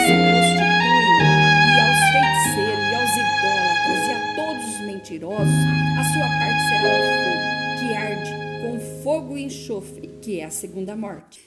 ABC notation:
X:1
M:6/8
L:1/16
Q:3/8=41
K:D#phr
V:1 name="Violin"
^e3 g a2 g4 =g a | g8- g2 z2 | g12- | g12 |]
V:2 name="Grand piano"
z12 | z12 | z6 [G^Bd]6- | [G^Bd]12 |]
V:3 name="Grand piano" clef=bass
[^E,,G,=DA]6 [^D,,=G,^DA]6 | G,,6 [G,DB]6 | [G,,,D,,]12- | [G,,,D,,]12 |]